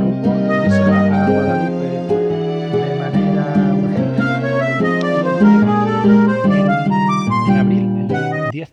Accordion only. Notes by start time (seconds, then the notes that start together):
0.49 D#5
0.71 C#5
0.90 D#5
1.13 G5
4.19 F5
4.43 C#5
4.61 E5
4.83 D#5
5.02 D5
5.24 C5
5.43 A#4
5.66 G#4
5.85 A4
6.08 A#4
6.27 C5
6.49 D5
6.68 F5
6.91 A#5
7.09 D6
7.31 C6
7.49 G5
8.13 F#5
8.32 D#5